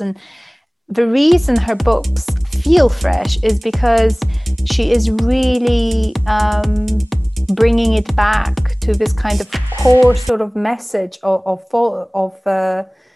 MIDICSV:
0, 0, Header, 1, 3, 480
1, 0, Start_track
1, 0, Tempo, 483871
1, 1305, Time_signature, 4, 2, 24, 8
1, 10213, End_track
2, 0, Start_track
2, 0, Title_t, "Sub bass"
2, 0, Program_c, 0, 38
2, 1304, Note_on_c, 0, 36, 97
2, 1453, Note_off_c, 0, 36, 0
2, 1545, Note_on_c, 0, 36, 94
2, 1620, Note_off_c, 0, 36, 0
2, 1785, Note_on_c, 0, 31, 98
2, 1860, Note_off_c, 0, 31, 0
2, 2025, Note_on_c, 0, 36, 80
2, 2174, Note_off_c, 0, 36, 0
2, 2265, Note_on_c, 0, 36, 90
2, 2414, Note_off_c, 0, 36, 0
2, 2505, Note_on_c, 0, 36, 100
2, 2580, Note_off_c, 0, 36, 0
2, 2626, Note_on_c, 0, 36, 88
2, 2700, Note_off_c, 0, 36, 0
2, 2745, Note_on_c, 0, 36, 96
2, 2894, Note_off_c, 0, 36, 0
2, 2985, Note_on_c, 0, 36, 102
2, 3134, Note_off_c, 0, 36, 0
2, 3225, Note_on_c, 0, 36, 96
2, 3374, Note_off_c, 0, 36, 0
2, 3465, Note_on_c, 0, 36, 96
2, 3540, Note_off_c, 0, 36, 0
2, 3704, Note_on_c, 0, 31, 95
2, 3779, Note_off_c, 0, 31, 0
2, 3945, Note_on_c, 0, 36, 83
2, 4094, Note_off_c, 0, 36, 0
2, 4185, Note_on_c, 0, 36, 90
2, 4334, Note_off_c, 0, 36, 0
2, 4424, Note_on_c, 0, 36, 105
2, 4499, Note_off_c, 0, 36, 0
2, 4545, Note_on_c, 0, 36, 95
2, 4620, Note_off_c, 0, 36, 0
2, 4665, Note_on_c, 0, 36, 97
2, 4814, Note_off_c, 0, 36, 0
2, 4905, Note_on_c, 0, 36, 96
2, 5054, Note_off_c, 0, 36, 0
2, 5145, Note_on_c, 0, 36, 90
2, 5294, Note_off_c, 0, 36, 0
2, 5385, Note_on_c, 0, 36, 94
2, 5460, Note_off_c, 0, 36, 0
2, 5625, Note_on_c, 0, 31, 93
2, 5700, Note_off_c, 0, 31, 0
2, 5865, Note_on_c, 0, 36, 82
2, 6014, Note_off_c, 0, 36, 0
2, 6105, Note_on_c, 0, 36, 88
2, 6254, Note_off_c, 0, 36, 0
2, 6345, Note_on_c, 0, 36, 106
2, 6420, Note_off_c, 0, 36, 0
2, 6466, Note_on_c, 0, 36, 91
2, 6540, Note_off_c, 0, 36, 0
2, 6585, Note_on_c, 0, 36, 100
2, 6734, Note_off_c, 0, 36, 0
2, 6824, Note_on_c, 0, 36, 93
2, 6973, Note_off_c, 0, 36, 0
2, 7065, Note_on_c, 0, 36, 93
2, 7214, Note_off_c, 0, 36, 0
2, 7304, Note_on_c, 0, 36, 100
2, 7379, Note_off_c, 0, 36, 0
2, 7545, Note_on_c, 0, 31, 95
2, 7619, Note_off_c, 0, 31, 0
2, 7784, Note_on_c, 0, 36, 81
2, 7933, Note_off_c, 0, 36, 0
2, 8025, Note_on_c, 0, 36, 89
2, 8174, Note_off_c, 0, 36, 0
2, 8264, Note_on_c, 0, 31, 80
2, 8339, Note_off_c, 0, 31, 0
2, 8384, Note_on_c, 0, 36, 101
2, 8459, Note_off_c, 0, 36, 0
2, 8504, Note_on_c, 0, 31, 95
2, 8579, Note_off_c, 0, 31, 0
2, 8744, Note_on_c, 0, 36, 91
2, 8893, Note_off_c, 0, 36, 0
2, 8984, Note_on_c, 0, 36, 92
2, 9134, Note_off_c, 0, 36, 0
2, 9225, Note_on_c, 0, 36, 96
2, 9299, Note_off_c, 0, 36, 0
2, 9465, Note_on_c, 0, 31, 97
2, 9540, Note_off_c, 0, 31, 0
2, 9706, Note_on_c, 0, 36, 80
2, 9854, Note_off_c, 0, 36, 0
2, 9945, Note_on_c, 0, 36, 88
2, 10094, Note_off_c, 0, 36, 0
2, 10213, End_track
3, 0, Start_track
3, 0, Title_t, "Drums"
3, 1305, Note_on_c, 9, 36, 108
3, 1305, Note_on_c, 9, 42, 51
3, 1404, Note_off_c, 9, 36, 0
3, 1404, Note_off_c, 9, 42, 0
3, 1426, Note_on_c, 9, 42, 26
3, 1525, Note_off_c, 9, 42, 0
3, 1546, Note_on_c, 9, 42, 86
3, 1645, Note_off_c, 9, 42, 0
3, 1666, Note_on_c, 9, 42, 48
3, 1765, Note_off_c, 9, 42, 0
3, 1785, Note_on_c, 9, 36, 107
3, 1785, Note_on_c, 9, 42, 51
3, 1884, Note_off_c, 9, 36, 0
3, 1885, Note_off_c, 9, 42, 0
3, 1906, Note_on_c, 9, 42, 25
3, 2005, Note_off_c, 9, 42, 0
3, 2026, Note_on_c, 9, 42, 91
3, 2125, Note_off_c, 9, 42, 0
3, 2146, Note_on_c, 9, 42, 51
3, 2246, Note_off_c, 9, 42, 0
3, 2265, Note_on_c, 9, 36, 107
3, 2266, Note_on_c, 9, 42, 50
3, 2364, Note_off_c, 9, 36, 0
3, 2365, Note_off_c, 9, 42, 0
3, 2386, Note_on_c, 9, 42, 26
3, 2485, Note_off_c, 9, 42, 0
3, 2505, Note_on_c, 9, 42, 90
3, 2604, Note_off_c, 9, 42, 0
3, 2626, Note_on_c, 9, 42, 53
3, 2725, Note_off_c, 9, 42, 0
3, 2745, Note_on_c, 9, 36, 109
3, 2746, Note_on_c, 9, 42, 54
3, 2844, Note_off_c, 9, 36, 0
3, 2845, Note_off_c, 9, 42, 0
3, 2866, Note_on_c, 9, 42, 26
3, 2965, Note_off_c, 9, 42, 0
3, 2986, Note_on_c, 9, 42, 86
3, 3085, Note_off_c, 9, 42, 0
3, 3106, Note_on_c, 9, 42, 49
3, 3205, Note_off_c, 9, 42, 0
3, 3225, Note_on_c, 9, 36, 112
3, 3226, Note_on_c, 9, 42, 49
3, 3324, Note_off_c, 9, 36, 0
3, 3325, Note_off_c, 9, 42, 0
3, 3346, Note_on_c, 9, 42, 25
3, 3446, Note_off_c, 9, 42, 0
3, 3465, Note_on_c, 9, 42, 89
3, 3565, Note_off_c, 9, 42, 0
3, 3585, Note_on_c, 9, 42, 46
3, 3685, Note_off_c, 9, 42, 0
3, 3705, Note_on_c, 9, 36, 111
3, 3705, Note_on_c, 9, 42, 49
3, 3804, Note_off_c, 9, 36, 0
3, 3804, Note_off_c, 9, 42, 0
3, 3825, Note_on_c, 9, 42, 25
3, 3924, Note_off_c, 9, 42, 0
3, 3944, Note_on_c, 9, 42, 85
3, 4043, Note_off_c, 9, 42, 0
3, 4065, Note_on_c, 9, 42, 51
3, 4164, Note_off_c, 9, 42, 0
3, 4185, Note_on_c, 9, 36, 116
3, 4185, Note_on_c, 9, 42, 51
3, 4284, Note_off_c, 9, 36, 0
3, 4284, Note_off_c, 9, 42, 0
3, 4305, Note_on_c, 9, 42, 24
3, 4405, Note_off_c, 9, 42, 0
3, 4425, Note_on_c, 9, 42, 85
3, 4524, Note_off_c, 9, 42, 0
3, 4545, Note_on_c, 9, 42, 51
3, 4644, Note_off_c, 9, 42, 0
3, 4665, Note_on_c, 9, 36, 110
3, 4666, Note_on_c, 9, 42, 50
3, 4764, Note_off_c, 9, 36, 0
3, 4765, Note_off_c, 9, 42, 0
3, 4786, Note_on_c, 9, 42, 25
3, 4885, Note_off_c, 9, 42, 0
3, 4905, Note_on_c, 9, 42, 84
3, 5005, Note_off_c, 9, 42, 0
3, 5025, Note_on_c, 9, 42, 51
3, 5124, Note_off_c, 9, 42, 0
3, 5145, Note_on_c, 9, 36, 114
3, 5145, Note_on_c, 9, 42, 46
3, 5244, Note_off_c, 9, 36, 0
3, 5244, Note_off_c, 9, 42, 0
3, 5265, Note_on_c, 9, 42, 24
3, 5364, Note_off_c, 9, 42, 0
3, 5384, Note_on_c, 9, 42, 80
3, 5484, Note_off_c, 9, 42, 0
3, 5505, Note_on_c, 9, 42, 47
3, 5605, Note_off_c, 9, 42, 0
3, 5625, Note_on_c, 9, 36, 108
3, 5625, Note_on_c, 9, 42, 47
3, 5724, Note_off_c, 9, 36, 0
3, 5724, Note_off_c, 9, 42, 0
3, 5746, Note_on_c, 9, 42, 24
3, 5845, Note_off_c, 9, 42, 0
3, 5865, Note_on_c, 9, 42, 82
3, 5964, Note_off_c, 9, 42, 0
3, 5985, Note_on_c, 9, 42, 50
3, 6085, Note_off_c, 9, 42, 0
3, 6105, Note_on_c, 9, 36, 115
3, 6105, Note_on_c, 9, 42, 46
3, 6204, Note_off_c, 9, 36, 0
3, 6204, Note_off_c, 9, 42, 0
3, 6225, Note_on_c, 9, 42, 22
3, 6324, Note_off_c, 9, 42, 0
3, 6345, Note_on_c, 9, 42, 81
3, 6445, Note_off_c, 9, 42, 0
3, 6466, Note_on_c, 9, 42, 49
3, 6565, Note_off_c, 9, 42, 0
3, 6585, Note_on_c, 9, 36, 118
3, 6586, Note_on_c, 9, 42, 49
3, 6684, Note_off_c, 9, 36, 0
3, 6685, Note_off_c, 9, 42, 0
3, 6705, Note_on_c, 9, 42, 24
3, 6805, Note_off_c, 9, 42, 0
3, 6825, Note_on_c, 9, 42, 81
3, 6924, Note_off_c, 9, 42, 0
3, 6946, Note_on_c, 9, 42, 47
3, 7045, Note_off_c, 9, 42, 0
3, 7064, Note_on_c, 9, 36, 114
3, 7065, Note_on_c, 9, 42, 46
3, 7164, Note_off_c, 9, 36, 0
3, 7165, Note_off_c, 9, 42, 0
3, 7186, Note_on_c, 9, 42, 23
3, 7286, Note_off_c, 9, 42, 0
3, 7305, Note_on_c, 9, 42, 79
3, 7405, Note_off_c, 9, 42, 0
3, 7426, Note_on_c, 9, 42, 45
3, 7525, Note_off_c, 9, 42, 0
3, 7544, Note_on_c, 9, 36, 114
3, 7546, Note_on_c, 9, 42, 48
3, 7644, Note_off_c, 9, 36, 0
3, 7645, Note_off_c, 9, 42, 0
3, 7666, Note_on_c, 9, 42, 23
3, 7765, Note_off_c, 9, 42, 0
3, 7786, Note_on_c, 9, 42, 78
3, 7885, Note_off_c, 9, 42, 0
3, 7906, Note_on_c, 9, 42, 48
3, 8005, Note_off_c, 9, 42, 0
3, 8025, Note_on_c, 9, 36, 112
3, 8026, Note_on_c, 9, 42, 48
3, 8124, Note_off_c, 9, 36, 0
3, 8126, Note_off_c, 9, 42, 0
3, 8147, Note_on_c, 9, 42, 22
3, 8246, Note_off_c, 9, 42, 0
3, 8266, Note_on_c, 9, 42, 82
3, 8365, Note_off_c, 9, 42, 0
3, 8386, Note_on_c, 9, 42, 49
3, 8486, Note_off_c, 9, 42, 0
3, 8505, Note_on_c, 9, 36, 116
3, 8506, Note_on_c, 9, 42, 47
3, 8604, Note_off_c, 9, 36, 0
3, 8605, Note_off_c, 9, 42, 0
3, 8626, Note_on_c, 9, 42, 25
3, 8725, Note_off_c, 9, 42, 0
3, 8746, Note_on_c, 9, 42, 80
3, 8845, Note_off_c, 9, 42, 0
3, 8866, Note_on_c, 9, 42, 48
3, 8965, Note_off_c, 9, 42, 0
3, 8985, Note_on_c, 9, 36, 112
3, 8986, Note_on_c, 9, 42, 47
3, 9084, Note_off_c, 9, 36, 0
3, 9085, Note_off_c, 9, 42, 0
3, 9106, Note_on_c, 9, 42, 22
3, 9206, Note_off_c, 9, 42, 0
3, 9226, Note_on_c, 9, 46, 104
3, 9325, Note_off_c, 9, 46, 0
3, 9347, Note_on_c, 9, 42, 46
3, 9446, Note_off_c, 9, 42, 0
3, 9464, Note_on_c, 9, 39, 109
3, 9465, Note_on_c, 9, 36, 107
3, 9466, Note_on_c, 9, 42, 48
3, 9563, Note_off_c, 9, 39, 0
3, 9564, Note_off_c, 9, 36, 0
3, 9565, Note_off_c, 9, 42, 0
3, 9586, Note_on_c, 9, 42, 22
3, 9686, Note_off_c, 9, 42, 0
3, 9705, Note_on_c, 9, 46, 98
3, 9804, Note_off_c, 9, 46, 0
3, 9826, Note_on_c, 9, 42, 50
3, 9925, Note_off_c, 9, 42, 0
3, 9945, Note_on_c, 9, 36, 110
3, 9945, Note_on_c, 9, 42, 47
3, 10044, Note_off_c, 9, 36, 0
3, 10044, Note_off_c, 9, 42, 0
3, 10066, Note_on_c, 9, 42, 22
3, 10165, Note_off_c, 9, 42, 0
3, 10213, End_track
0, 0, End_of_file